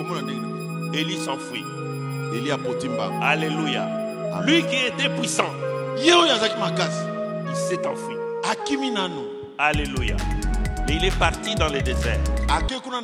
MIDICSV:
0, 0, Header, 1, 7, 480
1, 0, Start_track
1, 0, Tempo, 458015
1, 606, Time_signature, 4, 2, 24, 8
1, 13292, End_track
2, 0, Start_track
2, 0, Title_t, "Synth texture"
2, 0, Program_c, 0, 99
2, 0, Note_on_c, 0, 87, 85
2, 8285, Note_off_c, 0, 87, 0
2, 13292, End_track
3, 0, Start_track
3, 0, Title_t, "Soft synth lead"
3, 0, Program_c, 1, 80
3, 2764, Note_on_c, 1, 71, 88
3, 3004, Note_on_c, 1, 73, 95
3, 3020, Note_off_c, 1, 71, 0
3, 3244, Note_on_c, 1, 80, 109
3, 3259, Note_off_c, 1, 73, 0
3, 3484, Note_on_c, 1, 78, 96
3, 3499, Note_off_c, 1, 80, 0
3, 3718, Note_off_c, 1, 78, 0
3, 3724, Note_on_c, 1, 78, 96
3, 3964, Note_on_c, 1, 76, 99
3, 3979, Note_off_c, 1, 78, 0
3, 4445, Note_on_c, 1, 75, 99
3, 4461, Note_off_c, 1, 76, 0
3, 4685, Note_on_c, 1, 73, 91
3, 4700, Note_off_c, 1, 75, 0
3, 5645, Note_off_c, 1, 73, 0
3, 5885, Note_on_c, 1, 72, 102
3, 6365, Note_on_c, 1, 76, 118
3, 6380, Note_off_c, 1, 72, 0
3, 7078, Note_off_c, 1, 76, 0
3, 7085, Note_on_c, 1, 75, 110
3, 7763, Note_off_c, 1, 75, 0
3, 7804, Note_on_c, 1, 73, 106
3, 8286, Note_on_c, 1, 70, 97
3, 8301, Note_off_c, 1, 73, 0
3, 9000, Note_off_c, 1, 70, 0
3, 9007, Note_on_c, 1, 68, 85
3, 9924, Note_off_c, 1, 68, 0
3, 10683, Note_on_c, 1, 80, 117
3, 10923, Note_on_c, 1, 78, 122
3, 10939, Note_off_c, 1, 80, 0
3, 11883, Note_on_c, 1, 76, 103
3, 11899, Note_off_c, 1, 78, 0
3, 12362, Note_on_c, 1, 73, 96
3, 12378, Note_off_c, 1, 76, 0
3, 13292, Note_off_c, 1, 73, 0
3, 13292, End_track
4, 0, Start_track
4, 0, Title_t, "Analog synth pad"
4, 0, Program_c, 2, 89
4, 0, Note_on_c, 2, 52, 72
4, 0, Note_on_c, 2, 57, 70
4, 0, Note_on_c, 2, 66, 69
4, 0, Note_on_c, 2, 68, 84
4, 577, Note_off_c, 2, 68, 0
4, 587, Note_off_c, 2, 52, 0
4, 587, Note_off_c, 2, 57, 0
4, 587, Note_off_c, 2, 66, 0
4, 2525, Note_on_c, 2, 52, 76
4, 2525, Note_on_c, 2, 57, 67
4, 2525, Note_on_c, 2, 66, 68
4, 2525, Note_on_c, 2, 68, 79
4, 4426, Note_off_c, 2, 57, 0
4, 4426, Note_off_c, 2, 66, 0
4, 4426, Note_off_c, 2, 68, 0
4, 5377, Note_off_c, 2, 52, 0
4, 5407, Note_on_c, 2, 68, 75
4, 6365, Note_on_c, 2, 52, 77
4, 6365, Note_on_c, 2, 57, 67
4, 6366, Note_on_c, 2, 66, 69
4, 8257, Note_off_c, 2, 68, 0
4, 8266, Note_off_c, 2, 52, 0
4, 8266, Note_off_c, 2, 57, 0
4, 8267, Note_off_c, 2, 66, 0
4, 10207, Note_on_c, 2, 52, 75
4, 10207, Note_on_c, 2, 56, 73
4, 10207, Note_on_c, 2, 57, 73
4, 10207, Note_on_c, 2, 66, 89
4, 12107, Note_off_c, 2, 56, 0
4, 12107, Note_off_c, 2, 57, 0
4, 12107, Note_off_c, 2, 66, 0
4, 13057, Note_off_c, 2, 52, 0
4, 13292, End_track
5, 0, Start_track
5, 0, Title_t, "Synth pluck"
5, 0, Program_c, 3, 84
5, 10204, Note_on_c, 3, 56, 86
5, 10319, Note_off_c, 3, 56, 0
5, 10444, Note_on_c, 3, 68, 78
5, 10551, Note_off_c, 3, 68, 0
5, 10564, Note_on_c, 3, 56, 82
5, 10671, Note_off_c, 3, 56, 0
5, 10684, Note_on_c, 3, 63, 83
5, 10798, Note_off_c, 3, 63, 0
5, 10804, Note_on_c, 3, 56, 77
5, 10919, Note_off_c, 3, 56, 0
5, 11044, Note_on_c, 3, 68, 75
5, 11151, Note_off_c, 3, 68, 0
5, 11164, Note_on_c, 3, 56, 84
5, 11271, Note_off_c, 3, 56, 0
5, 11285, Note_on_c, 3, 63, 74
5, 11399, Note_off_c, 3, 63, 0
5, 11405, Note_on_c, 3, 56, 78
5, 11519, Note_off_c, 3, 56, 0
5, 11644, Note_on_c, 3, 68, 79
5, 11751, Note_off_c, 3, 68, 0
5, 11765, Note_on_c, 3, 56, 79
5, 11871, Note_off_c, 3, 56, 0
5, 11886, Note_on_c, 3, 63, 77
5, 12000, Note_off_c, 3, 63, 0
5, 12005, Note_on_c, 3, 56, 76
5, 12119, Note_off_c, 3, 56, 0
5, 12245, Note_on_c, 3, 68, 73
5, 12351, Note_off_c, 3, 68, 0
5, 12365, Note_on_c, 3, 56, 74
5, 12471, Note_off_c, 3, 56, 0
5, 12485, Note_on_c, 3, 63, 76
5, 12599, Note_off_c, 3, 63, 0
5, 12605, Note_on_c, 3, 56, 83
5, 12719, Note_off_c, 3, 56, 0
5, 12845, Note_on_c, 3, 68, 80
5, 12951, Note_off_c, 3, 68, 0
5, 12965, Note_on_c, 3, 56, 74
5, 13071, Note_off_c, 3, 56, 0
5, 13085, Note_on_c, 3, 63, 84
5, 13199, Note_off_c, 3, 63, 0
5, 13205, Note_on_c, 3, 56, 77
5, 13292, Note_off_c, 3, 56, 0
5, 13292, End_track
6, 0, Start_track
6, 0, Title_t, "Detuned saw bass"
6, 0, Program_c, 4, 39
6, 10205, Note_on_c, 4, 30, 98
6, 10283, Note_off_c, 4, 30, 0
6, 10445, Note_on_c, 4, 30, 93
6, 10857, Note_off_c, 4, 30, 0
6, 10925, Note_on_c, 4, 30, 100
6, 11217, Note_off_c, 4, 30, 0
6, 11285, Note_on_c, 4, 28, 93
6, 11363, Note_off_c, 4, 28, 0
6, 11405, Note_on_c, 4, 33, 84
6, 11483, Note_off_c, 4, 33, 0
6, 11525, Note_on_c, 4, 28, 87
6, 11765, Note_on_c, 4, 30, 92
6, 11781, Note_off_c, 4, 28, 0
6, 11843, Note_off_c, 4, 30, 0
6, 12125, Note_on_c, 4, 37, 98
6, 12203, Note_off_c, 4, 37, 0
6, 12365, Note_on_c, 4, 37, 92
6, 12846, Note_on_c, 4, 34, 102
6, 12861, Note_off_c, 4, 37, 0
6, 13138, Note_off_c, 4, 34, 0
6, 13205, Note_on_c, 4, 32, 90
6, 13283, Note_off_c, 4, 32, 0
6, 13292, End_track
7, 0, Start_track
7, 0, Title_t, "Drums"
7, 10205, Note_on_c, 9, 36, 99
7, 10205, Note_on_c, 9, 42, 64
7, 10205, Note_on_c, 9, 75, 53
7, 10310, Note_off_c, 9, 36, 0
7, 10310, Note_off_c, 9, 42, 0
7, 10310, Note_off_c, 9, 75, 0
7, 10325, Note_on_c, 9, 42, 43
7, 10430, Note_off_c, 9, 42, 0
7, 10445, Note_on_c, 9, 36, 118
7, 10445, Note_on_c, 9, 42, 102
7, 10550, Note_off_c, 9, 36, 0
7, 10550, Note_off_c, 9, 42, 0
7, 10565, Note_on_c, 9, 42, 43
7, 10565, Note_on_c, 9, 75, 84
7, 10670, Note_off_c, 9, 42, 0
7, 10670, Note_off_c, 9, 75, 0
7, 10685, Note_on_c, 9, 39, 121
7, 10685, Note_on_c, 9, 42, 70
7, 10790, Note_off_c, 9, 39, 0
7, 10790, Note_off_c, 9, 42, 0
7, 10805, Note_on_c, 9, 42, 43
7, 10805, Note_on_c, 9, 75, 57
7, 10910, Note_off_c, 9, 42, 0
7, 10910, Note_off_c, 9, 75, 0
7, 10925, Note_on_c, 9, 42, 96
7, 11030, Note_off_c, 9, 42, 0
7, 11045, Note_on_c, 9, 42, 42
7, 11150, Note_off_c, 9, 42, 0
7, 11165, Note_on_c, 9, 36, 100
7, 11165, Note_on_c, 9, 42, 68
7, 11165, Note_on_c, 9, 75, 81
7, 11270, Note_off_c, 9, 36, 0
7, 11270, Note_off_c, 9, 42, 0
7, 11270, Note_off_c, 9, 75, 0
7, 11285, Note_on_c, 9, 42, 42
7, 11390, Note_off_c, 9, 42, 0
7, 11405, Note_on_c, 9, 36, 118
7, 11405, Note_on_c, 9, 42, 100
7, 11405, Note_on_c, 9, 75, 54
7, 11510, Note_off_c, 9, 36, 0
7, 11510, Note_off_c, 9, 42, 0
7, 11510, Note_off_c, 9, 75, 0
7, 11525, Note_on_c, 9, 42, 42
7, 11630, Note_off_c, 9, 42, 0
7, 11645, Note_on_c, 9, 39, 118
7, 11645, Note_on_c, 9, 42, 69
7, 11750, Note_off_c, 9, 39, 0
7, 11750, Note_off_c, 9, 42, 0
7, 11765, Note_on_c, 9, 36, 120
7, 11765, Note_on_c, 9, 42, 43
7, 11765, Note_on_c, 9, 75, 84
7, 11870, Note_off_c, 9, 36, 0
7, 11870, Note_off_c, 9, 42, 0
7, 11870, Note_off_c, 9, 75, 0
7, 11885, Note_on_c, 9, 42, 98
7, 11990, Note_off_c, 9, 42, 0
7, 12005, Note_on_c, 9, 42, 41
7, 12005, Note_on_c, 9, 75, 56
7, 12110, Note_off_c, 9, 42, 0
7, 12110, Note_off_c, 9, 75, 0
7, 12125, Note_on_c, 9, 36, 107
7, 12125, Note_on_c, 9, 42, 69
7, 12230, Note_off_c, 9, 36, 0
7, 12230, Note_off_c, 9, 42, 0
7, 12245, Note_on_c, 9, 42, 42
7, 12350, Note_off_c, 9, 42, 0
7, 12365, Note_on_c, 9, 36, 123
7, 12365, Note_on_c, 9, 75, 86
7, 12425, Note_on_c, 9, 42, 100
7, 12470, Note_off_c, 9, 36, 0
7, 12470, Note_off_c, 9, 75, 0
7, 12485, Note_off_c, 9, 42, 0
7, 12485, Note_on_c, 9, 42, 19
7, 12509, Note_off_c, 9, 42, 0
7, 12509, Note_on_c, 9, 42, 24
7, 12533, Note_off_c, 9, 42, 0
7, 12533, Note_on_c, 9, 42, 28
7, 12557, Note_off_c, 9, 42, 0
7, 12557, Note_on_c, 9, 42, 31
7, 12581, Note_off_c, 9, 42, 0
7, 12581, Note_on_c, 9, 42, 36
7, 12605, Note_off_c, 9, 42, 0
7, 12605, Note_on_c, 9, 39, 127
7, 12605, Note_on_c, 9, 42, 70
7, 12605, Note_on_c, 9, 75, 52
7, 12710, Note_off_c, 9, 39, 0
7, 12710, Note_off_c, 9, 42, 0
7, 12710, Note_off_c, 9, 75, 0
7, 12725, Note_on_c, 9, 42, 41
7, 12830, Note_off_c, 9, 42, 0
7, 12845, Note_on_c, 9, 42, 98
7, 12950, Note_off_c, 9, 42, 0
7, 12966, Note_on_c, 9, 42, 43
7, 12966, Note_on_c, 9, 75, 38
7, 13026, Note_off_c, 9, 75, 0
7, 13026, Note_on_c, 9, 75, 46
7, 13070, Note_off_c, 9, 42, 0
7, 13085, Note_off_c, 9, 75, 0
7, 13085, Note_on_c, 9, 42, 67
7, 13085, Note_on_c, 9, 75, 55
7, 13145, Note_off_c, 9, 75, 0
7, 13145, Note_on_c, 9, 75, 65
7, 13190, Note_off_c, 9, 42, 0
7, 13206, Note_off_c, 9, 75, 0
7, 13206, Note_on_c, 9, 75, 54
7, 13292, Note_off_c, 9, 75, 0
7, 13292, End_track
0, 0, End_of_file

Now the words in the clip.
Élie s'enfuit. Alléluia. Amen. Lui qui était puissant, il s'est enfui. Alléluia. Mais il est parti dans le désert.